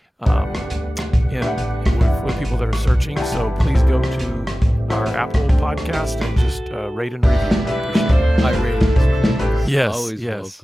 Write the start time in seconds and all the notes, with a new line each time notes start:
0.26 G1 G2 D3 G3 B3 D4 G4 B4 F#5, kick, closed hi-hat
0.55 cross-stick, closed hi-hat
0.70 D2, closed hi-hat
0.99 cross-stick, closed hi-hat
1.13 B1, kick, closed hi-hat
1.41 D4 G4 B4 E5, cross-stick, closed hi-hat
1.47 F#5
1.57 A1, closed hi-hat
1.85 F#1, kick, cross-stick, closed hi-hat
2.00 G1 G2 E3 D4 E4 G4 D5 E5, kick, closed hi-hat
2.07 F#5
2.29 cross-stick, closed hi-hat
2.45 A1, closed hi-hat
2.73 cross-stick, closed hi-hat
2.87 B1, kick, closed hi-hat
3.16 E4 G4 D5 F#5 G5, cross-stick, closed hi-hat
3.22 A5
3.31 G1 G5, closed hi-hat
3.59 B1 A5, kick, cross-stick, closed hi-hat
3.74 C2 C3 A3 C4 E4 G4 A4 C5 G5, kick, closed hi-hat
4.04 cross-stick, closed hi-hat
4.19 G1, closed hi-hat
4.47 cross-stick, closed hi-hat
4.62 A1, kick, closed hi-hat
4.90 E4 A4 C5 F#5, cross-stick, closed hi-hat
5.06 G1, closed hi-hat
5.34 kick, cross-stick, closed hi-hat
5.48 D2 D3 D4 A4 C5 G5, kick, closed hi-hat
5.78 cross-stick, closed hi-hat
5.93 A1 E4 G4, closed hi-hat
6.21 G4 B4, cross-stick, closed hi-hat
6.36 F#4 A4, kick, crash
7.23 G1 G2 B3 D4 E4 G4 B4 D5 E5 B5, kick, crash
7.51 A1, snare, closed hi-hat
7.66 B1 D4 E4 G4 B4 E5, closed hi-hat
7.94 D4 G4 B4 E5, snare, closed hi-hat
8.09 D2 D3 C4 F4 A4 C5 D5 F5 C6, kick, closed hi-hat
8.38 snare, closed hi-hat
8.47 C5
8.52 G1 G2 A3 D4 F4 G4 A4 B4 G5 B5, closed hi-hat
8.81 kick, snare, closed hi-hat
8.96 C2 C3 A3 D4 E4 A4 C5 D5 E5 C6, kick, closed hi-hat
9.24 B1, snare, closed hi-hat
9.38 A1 A3 D4 E4 G4 B4, closed hi-hat